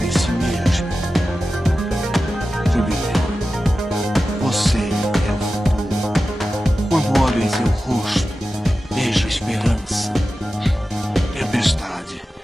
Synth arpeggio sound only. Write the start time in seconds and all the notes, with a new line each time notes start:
0.03 F4
0.28 F3
0.41 F3
0.53 F4
0.78 F3
0.91 F3
1.03 F4
1.28 F3
1.41 F3
1.53 F4
1.78 G#3
1.91 G#3
2.03 A#4
2.28 G#3
2.41 G#3
2.53 A#4
2.78 G#3
2.91 G#3
3.03 A#4
3.28 G#3
3.41 G#3
3.53 A#4
3.78 G#3
3.91 G#3
4.03 C5
4.28 G#3
4.41 G#3
4.53 C5
4.78 G#3
4.91 G#3
5.03 C5
5.28 G#3
5.41 G#3
5.53 C5
5.78 G#3
5.91 G#3
6.03 C5
6.28 G#3
6.41 G#3
6.53 C5
6.78 G#3
6.91 G#3
7.03 C5
7.28 G#3
7.41 G#3
7.54 C5